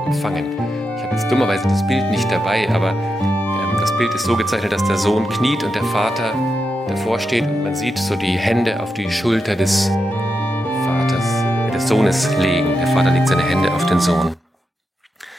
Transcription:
0.05 lute D3, cello D3, violin A4, flute A5
0.32 flute F#5
0.57 lute A#2 C4 D4 A4, cello A#2, violin C5, flute G5
0.85 flute F#5
1.11 lute A2 C4 D4 A4, cello A2, violin D5
1.63 lute G2, cello G2, violin A#4, flute G5
1.89 violin D#5
2.14 lute A#2 A#3 D4 G4, cello A#2, violin D5, flute A5
2.42 violin C5
2.67 cello A2, lute A2 A#3 D4 G4, violin A#4, flute A#5
2.93 flute G5
3.19 lute G2, cello G2, violin D5, flute A5
3.46 flute C6
3.71 cello A2, lute A2 C4 D4 F#4, flute D6
3.98 flute D#6
4.23 cello F#2, lute F#2 C4 D4 F#4, violin C5, flute D6
4.50 violin A#4
4.75 cello G2, lute G2, violin C5, flute C6
5.03 flute A#5
5.29 cello A2, lute A2 A#3 D4 G4, violin A#4, flute D6
5.54 flute A#5
5.79 cello A#2, lute A#2 A#3 D4 G4, violin D5, flute C6
6.06 flute A#5
6.31 cello C3, lute C3, violin C5, flute A5
6.59 flute A5
6.63 flute G5
6.86 lute G2 C4 D#4 G4, cello G2, violin A#4, flute F5
7.12 flute D#5
7.39 lute D3 C4 D4 F#4, cello D3, violin A4, flute D5
7.66 flute F#5
7.94 lute G2, cello G2, violin A#4, flute G5
8.50 cello A2, lute A2 A#3 D4 G4, violin A#4
8.78 violin C5
9.04 lute F2 A#3 D4 G4, cello F2, violin D5
9.32 violin D#5
9.58 lute G2, cello G2, violin A#4, flute D5
9.71 lute G4
9.85 lute A#4, flute G5
9.98 lute C5
10.11 lute A2 A#4, cello A2, violin D5, flute A#5
10.25 lute G4
10.38 lute D4
10.51 lute A#3
10.64 cello C3, lute C3 A#4, violin D5, flute A5
10.78 lute D5
10.91 flute F5
11.04 lute D5
11.17 cello A#2, lute A#2, flute G5
11.32 lute D4
11.45 lute G4
11.58 lute A4
11.69 cello C3, lute C3 G4, violin C5, flute F5
11.84 lute D4, flute G5
11.91 flute F5
11.96 lute A#3, violin A#4
12.03 flute D#5
12.08 flute F5
12.22 cello D3, lute D3 G4, violin D5, flute D#5
12.37 lute A#4
12.50 lute D4
12.63 lute A#4, flute D5
12.74 cello C3, lute C3, violin D#5, flute G5
12.88 lute D#4
13.01 lute G4
13.13 lute A4
13.27 lute D3 G4, cello D3, violin G5, flute D#6
13.40 lute D#4
13.54 flute C6
13.66 lute C4
13.79 lute F3 G4, cello F3, violin F5, flute D6
13.92 lute D#4
14.06 violin D#5
14.20 lute G4

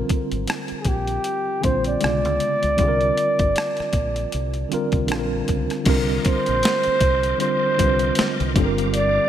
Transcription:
Already playing: tine electric piano D3 G3 C4 F4 A#4
0.09 kick, closed hi-hat
0.32 fingered electric bass G#1, closed hi-hat
0.48 cross-stick, closed hi-hat
0.68 muted fingered electric bass stroke, closed hi-hat
0.81 flugelhorn G#4, closed hi-hat
0.85 fingered electric bass A#1, flugelhorn G4, kick
1.07 closed hi-hat
1.24 closed hi-hat
1.61 fingered electric bass A#1, tine electric piano D3 G3 C4 F4, flugelhorn C5, kick, closed hi-hat
1.66 tine electric piano C5
1.84 flugelhorn D5, closed hi-hat
2.00 fingered electric bass B1, tine electric piano C#3 D3 G#3 B3, closed hi-hat
2.04 tine electric piano F4, cross-stick
2.25 fingered electric bass C#2, closed hi-hat
2.40 closed hi-hat
2.63 fingered electric bass C#2, closed hi-hat
2.77 fingered electric bass C2, tine electric piano D3 G3 C4 F4, kick, closed hi-hat
2.81 tine electric piano G#4
2.88 tine electric piano A#4
3.01 closed hi-hat
3.17 closed hi-hat
3.39 fingered electric bass G1, kick, closed hi-hat
3.56 cross-stick, closed hi-hat
3.77 muted fingered electric bass stroke, cross-stick, closed hi-hat
3.93 fingered electric bass A#1, kick, closed hi-hat
4.16 closed hi-hat
4.32 fingered electric bass C2, closed hi-hat
4.54 closed hi-hat
4.69 tine electric piano D3 G3 C4 F4, muted fingered electric bass stroke, closed hi-hat
4.74 tine electric piano A#4
4.92 fingered electric bass C2, kick, closed hi-hat
5.07 tine electric piano D3 G3 C4 F4, closed hi-hat
5.12 fingered electric bass A#1, tine electric piano A4, cross-stick
5.19 tine electric piano A#4
5.48 fingered electric bass C#2, kick, closed hi-hat
5.70 cross-stick, closed hi-hat
5.84 fingered electric bass C2, tine electric piano D3 G3 C4 F4, tonewheel organ A#4 D#5 C6 D6, kick, closed hi-hat, crash
5.89 tine electric piano A#4
6.25 flugelhorn C5, kick, closed hi-hat
6.46 fingered electric bass A#1, closed hi-hat
6.63 snare, closed hi-hat
6.83 muted fingered electric bass stroke, closed hi-hat
7.01 fingered electric bass C2, kick, closed hi-hat
7.23 closed hi-hat
7.38 tine electric piano D3 G3 C4 F4, flugelhorn C5, closed hi-hat
7.43 tine electric piano C5
7.77 fingered electric bass C2, tine electric piano D3 G3 C4 F4, kick, closed hi-hat
7.82 tine electric piano B4
7.88 tine electric piano C5
7.99 closed hi-hat
8.15 snare, closed hi-hat
8.20 muted fingered electric bass stroke
8.40 fingered electric bass C2, closed hi-hat
8.54 fingered electric bass G1, tine electric piano D3 G3 C4 F4, tonewheel organ G4 F5 A#5 D6, kick, closed hi-hat
8.59 tine electric piano A4
8.66 tine electric piano A#4
8.78 closed hi-hat
8.94 flugelhorn D5, closed hi-hat

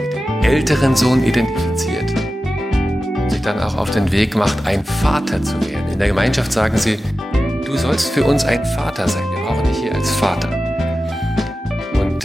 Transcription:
Already playing: fingered electric bass D3, reed electric piano G3 B3 D4 F#4, clean electric guitar B4
0.00 muted clean electric guitar stroke, closed hi-hat
0.13 clean electric guitar A4, muted clean electric guitar stroke, closed hi-hat
0.28 fingered electric bass A2, clean electric guitar B3 D4 G4
0.40 fingered electric bass A1, clean electric guitar A2 G3 C4 E4, reed electric piano G3 B3 C4 E4, kick, closed hi-hat
0.57 muted clean electric guitar stroke, closed hi-hat
0.61 clean electric guitar G4
0.70 fingered electric bass G1, clean electric guitar C5, muted clean electric guitar stroke, closed hi-hat
0.85 clean electric guitar G3 C4 E4
0.99 clean electric guitar G4, muted clean electric guitar stroke, snare, closed hi-hat
1.13 fingered electric bass A1, clean electric guitar G3 C4 E4
1.29 clean electric guitar A4, closed hi-hat
1.43 muted clean electric guitar stroke, closed hi-hat
1.55 fingered electric bass E2, clean electric guitar A2 G3 C4 E4, closed hi-hat
1.71 muted clean electric guitar stroke
1.85 clean electric guitar G4, muted clean electric guitar stroke, closed hi-hat
2.01 fingered electric bass A1
2.14 clean electric guitar A2 G3 C4 E4, snare, closed hi-hat
2.30 muted clean electric guitar stroke
2.43 fingered electric bass F#1, clean electric guitar G4, muted clean electric guitar stroke, closed hi-hat
2.58 clean electric guitar G3 C4 E4, closed hi-hat
2.70 fingered electric bass E1, clean electric guitar E3 B3 D4 G4, reed electric piano G3 B3 D4 F#5, kick, closed hi-hat
2.87 muted clean electric guitar stroke, closed hi-hat
3.01 clean electric guitar F#4, muted clean electric guitar stroke, closed hi-hat
3.15 fingered electric bass B1, clean electric guitar B3 D4 G4
3.30 muted clean electric guitar stroke, snare, closed hi-hat
3.44 clean electric guitar B3 D4 G4, closed hi-hat
3.59 fingered electric bass E1, closed hi-hat
3.73 muted clean electric guitar stroke
3.87 clean electric guitar E3 B3 D4 G4, closed hi-hat
4.02 fingered electric bass E1, muted clean electric guitar stroke
4.16 muted clean electric guitar stroke, closed hi-hat
4.32 closed hi-hat
4.45 fingered electric bass D2, clean electric guitar E3 B3 D4 G4, snare, closed hi-hat
4.60 muted clean electric guitar stroke, closed hi-hat
4.74 muted clean electric guitar stroke, closed hi-hat
4.88 fingered electric bass A1, clean electric guitar B3 D4 G4
5.02 clean electric guitar E3 B3 D4 G4, reed electric piano G3 B3 D4 E4, kick, closed hi-hat
5.17 muted clean electric guitar stroke, closed hi-hat
5.32 fingered electric bass D2, muted clean electric guitar stroke, closed hi-hat
5.47 clean electric guitar B3 D4 G4
5.61 snare, closed hi-hat
5.75 fingered electric bass E1, clean electric guitar B3 D4 G4
5.90 closed hi-hat
6.03 muted clean electric guitar stroke, kick, closed hi-hat
6.17 fingered electric bass B1, clean electric guitar E3 B3 D4 G4, closed hi-hat
6.32 muted clean electric guitar stroke
6.46 muted clean electric guitar stroke, closed hi-hat
6.61 fingered electric bass E1
6.74 clean electric guitar E3 B3 D4 G4, snare, closed hi-hat
6.90 muted clean electric guitar stroke
7.04 fingered electric bass G1, muted clean electric guitar stroke, closed hi-hat
7.19 clean electric guitar B3 D4 G4, closed hi-hat
7.31 fingered electric bass A1, clean electric guitar A2 G3 C4 E4 D5, reed electric piano B3 C4 E4 G4, kick, closed hi-hat
7.48 muted clean electric guitar stroke, closed hi-hat
7.62 muted clean electric guitar stroke, muted fingered electric bass stroke, snare, closed hi-hat
7.76 fingered electric bass E2, clean electric guitar G3 C4 E4
7.90 muted clean electric guitar stroke, snare, closed hi-hat
7.98 clean electric guitar C5
8.04 clean electric guitar G3 C4 E4, closed hi-hat
8.20 fingered electric bass A1, clean electric guitar E5, closed hi-hat
8.34 muted clean electric guitar stroke
8.48 clean electric guitar A2 G3 C4 E4, closed hi-hat
8.62 fingered electric bass A1, muted clean electric guitar stroke
8.77 clean electric guitar D5, muted clean electric guitar stroke, closed hi-hat
8.93 closed hi-hat
9.05 fingered electric bass F#2, clean electric guitar A2 G3 C4 E4 C5, snare, closed hi-hat
9.22 muted clean electric guitar stroke, snare, closed hi-hat
9.35 clean electric guitar A4, muted clean electric guitar stroke, closed hi-hat
9.49 fingered electric bass D2, clean electric guitar G3 C4 E4
9.62 clean electric guitar A2 G3 C4 E4, reed electric piano B3 C4 E4 G4, kick, closed hi-hat
9.78 muted clean electric guitar stroke, closed hi-hat
9.93 fingered electric bass G1, clean electric guitar C5, muted clean electric guitar stroke, closed hi-hat
10.07 clean electric guitar G3 C4 E4
10.22 clean electric guitar D5, muted clean electric guitar stroke, snare, closed hi-hat
10.36 fingered electric bass A1, clean electric guitar G3 C4 E4
10.51 clean electric guitar E5, closed hi-hat
10.65 muted clean electric guitar stroke, closed hi-hat
10.78 fingered electric bass E2, clean electric guitar A2 G3 C4 E4, closed hi-hat
10.94 muted clean electric guitar stroke
11.07 muted clean electric guitar stroke, closed hi-hat
11.12 clean electric guitar G5
11.22 fingered electric bass A1
11.36 clean electric guitar A2 G3 C4 E4, snare, closed hi-hat
11.51 muted clean electric guitar stroke
11.65 fingered electric bass A1, muted clean electric guitar stroke, closed hi-hat
11.71 clean electric guitar D5
11.79 clean electric guitar G3 C4 E4, snare, closed hi-hat
11.92 fingered electric bass E1, clean electric guitar E3 B3 D4 G4, reed electric piano B3 D4 F#4 G4, kick, closed hi-hat
12.09 muted clean electric guitar stroke, closed hi-hat

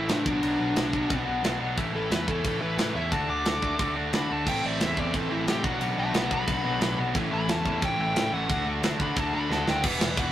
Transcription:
0.08 picked electric bass A2, distorted electric guitar A2 E3 A3 C4 E4, lead electric guitar D4, snare, ride
0.26 picked electric bass B1, distorted electric guitar B2 F#3 B3 D4 F#4, lead electric guitar D4, kick
0.42 picked electric bass B1, distorted electric guitar B2 F#3 B3 D4 F#4, ride
0.59 picked electric bass B1, distorted electric guitar B2 F#3 B3 D4 F#4
0.75 picked electric bass B1, distorted electric guitar B2 F#3 B3 D4 F#4, snare, ride
0.93 distorted electric guitar B2 F#3 B3 D4 F#4, kick
1.10 picked electric bass B1, distorted electric guitar B2 F#3 B3 D4 F#4, kick, ride
1.26 picked electric bass B1, distorted electric guitar B2 F#3 B3 D4 F#4
1.43 picked electric bass B1, distorted electric guitar B2 F#3 B3 D4 F#4, snare, ride
1.60 picked electric bass B1, distorted electric guitar B2 F#3 B3 D4 F#4
1.77 picked electric bass A1, distorted electric guitar A2 E3 A3 C#4 E4, kick, ride
1.93 picked electric bass A1, distorted electric guitar A2 E3 A3 C#4 E4, lead electric guitar A4
2.10 picked electric bass E2, distorted electric guitar A2 E3 A3 C#4 E4, lead electric guitar B4, snare, ride
2.27 picked electric bass E2, distorted electric guitar A2 E3 A3 C#4 E4, lead electric guitar A4, kick
2.43 picked electric bass A1, distorted electric guitar A2 E3 A3 C#4 E4, kick, ride
2.60 picked electric bass A1, distorted electric guitar A2 E3 A3 C#4 E4, lead electric guitar B4
2.77 distorted electric guitar A2 E3 A3 C#4 E4, picked electric bass A2, snare, ride
2.94 picked electric bass E2, distorted electric guitar A2 E3 A3 C#4 E4, lead electric guitar E5
3.11 picked electric bass D2, distorted electric guitar D3 A3 D4 F#4, lead electric guitar A5, kick, ride
3.28 picked electric bass D2, distorted electric guitar D3 A3 D4 F#4, lead electric guitar D6
3.45 picked electric bass D2, distorted electric guitar D3 A3 D4 F#4, snare, ride
3.62 distorted electric guitar D3 A3 D4 F#4, kick
3.79 picked electric bass D2, distorted electric guitar D3 A3 D4 F#4, kick, ride
3.95 picked electric bass D2, distorted electric guitar D3 A3 D4 F#4
4.12 picked electric bass D2, distorted electric guitar D3 A3 D4 F#4, lead electric guitar B5, snare, ride
4.29 picked electric bass D2, distorted electric guitar D3 A3 D4 F#4, lead electric guitar A5
4.46 picked electric bass A1, distorted electric guitar A2 E3 A3 C4 E4 A4, lead electric guitar G5, kick, crash
4.63 picked electric bass A1, distorted electric guitar A2 E3 A3 C4 E4, lead electric guitar D5
4.79 picked electric bass E2, distorted electric guitar A2 E3 A3 C4 E4, lead electric guitar E5, snare, ride
4.95 picked electric bass E2, distorted electric guitar A2 E3 A3 C4 E4 A4, lead electric guitar D5, kick
5.13 picked electric bass A1, distorted electric guitar A2 E3 A3 C4 E4, lead electric guitar A4, kick, ride
5.30 picked electric bass A1, distorted electric guitar A2 E3 A3 C4 E4, lead electric guitar E4
5.47 picked electric bass A2, distorted electric guitar A2 E3 A3 C4 E4 A4, lead electric guitar G4, snare, ride
5.63 picked electric bass B1, distorted electric guitar B2 F#3 B3 D4 F#4, lead electric guitar F#4, kick
5.80 picked electric bass B1, distorted electric guitar B2 F#3 B3 D4 F#4, ride
5.97 picked electric bass B1, distorted electric guitar B2 F#3 B3 D4 F#4, lead electric guitar E5 A5
6.13 picked electric bass B1, distorted electric guitar B2 F#3 B3 D4 F#4, lead electric guitar F#5 B5, snare, ride
6.31 distorted electric guitar B2 F#3 B3 D4 F#4, lead electric guitar B5, kick
6.47 picked electric bass B1, distorted electric guitar B2 F#3 B3 D4 F#4, kick, ride
6.64 picked electric bass B1, distorted electric guitar B2 F#3 B3 D4 F#4
6.81 picked electric bass B1, distorted electric guitar B2 F#3 B3 D4 F#4, snare, ride
6.97 picked electric bass B1, distorted electric guitar B2 F#3 B3 D4 F#4
7.14 picked electric bass A1, distorted electric guitar A2 E3 A3 C#4 E4, kick, ride
7.30 picked electric bass A1, distorted electric guitar A2 E3 A3 C#4 E4, lead electric guitar B5
7.48 picked electric bass E2, distorted electric guitar A2 E3 A3 C#4 E4, lead electric guitar A5, snare, ride
7.64 picked electric bass E2, distorted electric guitar A2 E3 A3 C#4 E4, kick
7.81 picked electric bass A1, distorted electric guitar A2 E3 A3 C#4 E4, lead electric guitar G5, kick, ride
7.97 picked electric bass A1, distorted electric guitar A2 E3 A3 C#4 E4
8.01 lead electric guitar G5
8.14 distorted electric guitar A2 E3 A3 C#4 E4, picked electric bass A2, snare, ride
8.31 picked electric bass A1, distorted electric guitar A2 E3 A3 C#4 E4, lead electric guitar F#5
8.48 picked electric bass D2, distorted electric guitar D3 A3 D4 F#4, kick, ride
8.65 picked electric bass D2, distorted electric guitar D3 A3 D4 F#4
8.82 picked electric bass D2, distorted electric guitar D3 A3 D4 F#4, snare, ride
8.99 distorted electric guitar D3 A3 D4 F#4, lead electric guitar B5, kick
9.16 picked electric bass D2, distorted electric guitar D3 A3 D4 F#4, lead electric guitar A5, kick, ride
9.33 picked electric bass D2, distorted electric guitar D3 A3 D4 F#4, lead electric guitar B5
9.49 picked electric bass D2, distorted electric guitar D3 A3 D4 F#4, lead electric guitar B3 B4 A5, snare
9.66 picked electric bass D2, distorted electric guitar D3 A3 D4 F#4, lead electric guitar G5, snare
9.82 picked electric bass E1, overdriven electric guitar E2 B2, distorted electric guitar E3 G3 B3 E4, lead electric guitar B3 B4, kick, crash
10.00 picked electric bass E1, overdriven electric guitar E2 B2, distorted electric guitar E3 G3 B3 E4, snare
10.16 picked electric bass E1, overdriven electric guitar E2 B2, distorted electric guitar E3 G3 B3 E4, lead electric guitar F#5, kick, ride
10.20 lead electric guitar F#4

